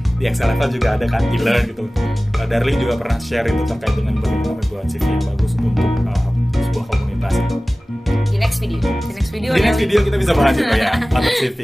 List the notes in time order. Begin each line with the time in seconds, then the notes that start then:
0.05 A#1, kick, closed hi-hat
0.25 A#2
0.43 A#1 F3 A#3 C#4 F4 A#4, kick, cross-stick, closed hi-hat
0.62 A#2, closed hi-hat
0.81 C2, kick, cross-stick, closed hi-hat
1.01 A#1 A#2, muted clean electric guitar stroke
1.19 A#1 F3 A#3 C#4 F4 A#4, kick, closed hi-hat
1.39 A#3 C#4, closed hi-hat
1.57 kick, closed hi-hat
1.77 A#2
1.96 G#1 F3 A#3 C#4 F4 A#4, kick, closed hi-hat
2.16 closed hi-hat
2.34 A#1, kick, cross-stick, closed hi-hat
2.53 A#2
2.72 D2 F3 A#3 C#4 F4 A#4, kick, closed hi-hat
2.91 A#2, muted clean electric guitar stroke, closed hi-hat
3.10 D#2, kick, closed hi-hat
3.30 D#2 A#2
3.48 C#2 F#3 A#3 D#4 F#4 A#4, kick, closed hi-hat
3.68 D#2 A#2, closed hi-hat
3.87 C2, kick, cross-stick, closed hi-hat
4.06 D#2 A#2
4.24 C#2 F#3 A#3 D#4 F#4 A#4, kick, closed hi-hat
4.44 A#3 D#4, closed hi-hat
4.62 kick, closed hi-hat
4.83 D#2 A#2, muted clean electric guitar stroke
5.01 C2 F#3 A#3 D#4 F#4 A#4, kick, closed hi-hat
5.21 closed hi-hat
5.39 A#1, kick, high tom
5.58 D#2 A#2, mid tom
5.77 F#3 A#3 D#4 F#4 A#4, mid tom
5.97 D#2 A#2, floor tom
6.15 A#1, kick, closed hi-hat
6.36 A#2
6.53 A#1 F3 A#3 C#4 F4 A#4, kick, cross-stick, closed hi-hat
6.74 A#2, closed hi-hat
6.92 C2, kick, cross-stick, closed hi-hat
7.12 A#1 A#2, muted clean electric guitar stroke
7.30 A#1 F3 A#3 C#4 F4 A#4, kick, closed hi-hat
7.49 A#3 C#4, closed hi-hat
7.68 kick, closed hi-hat
7.88 A#2
8.06 G#1 F3 A#3 C#4 F4 A#4, kick, closed hi-hat
8.26 closed hi-hat
8.44 A#1, kick, cross-stick, closed hi-hat
8.65 A#2
8.82 D2 F3 A#3 C#4 F4 A#4, kick, closed hi-hat
9.01 A#2, muted clean electric guitar stroke, closed hi-hat
9.20 D#2, kick, closed hi-hat
9.41 D#2 A#2
9.58 C#2 F#3 A#3 D#4 F#4 A#4, kick, closed hi-hat
9.78 D#2 A#2, closed hi-hat
9.97 C2, kick, cross-stick, closed hi-hat
10.16 D#2 A#2
10.35 C#2 F#3 A#3 D#4 F#4 A#4, kick, closed hi-hat
10.54 A#3 D#4, closed hi-hat
10.73 kick, closed hi-hat
10.92 D#2 A#2, muted clean electric guitar stroke
11.11 C2 F#3 A#3 D#4 F#4 A#4, kick, closed hi-hat